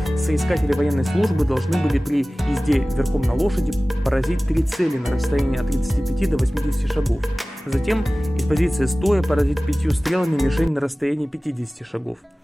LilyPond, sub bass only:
\new Staff \with { instrumentName = "Sub bass" } { \clef bass \time 4/4 \key e \minor \tempo 4 = 90 d,8. e,8. fis,4. r8 b,,8 | e,,8. fis,,8. g,,4. r8 b,,8 | e,,8. fis,,8. g,,4. r8 a,,8 | d,8. c,8. d,4. r8 a,,8 | }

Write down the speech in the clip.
соискатели военной службы должны были при езде верхом на лошади поразить три цели на расстоянии от 35 до 80 шагов. Затем из позиции стоя поразить пятью стрелами мишень на расстоянии 50 шагов.